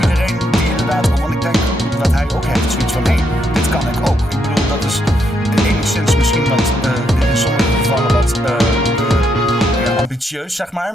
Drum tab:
HH |xxxxxxxxxx-xxxxx|xxxxxxxxxx-xxxxx|xxxxxxxxxx-xxxxx|xxxxxxxxxx-xxxxx|
SD |----o-------o---|----o----o--o---|----o-------oo--|----o----o--o---|
BD |o---o---o---o---|o---o---o---o---|o---o---o---o---|o---o---o---o---|

HH |xxxxxxxxxx-xxxxx|
SD |----o-------o---|
BD |o---o---o---o---|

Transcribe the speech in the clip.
iedereen die inderdaad ook, want ik denk wat hij ook heeft, zoiets van, hé, hey, dit kan ik ook. Ik bedoel, dat is enigszins misschien wat, eh, in sommige gevallen wat eh, eh, ja, ambitieus, zeg maar.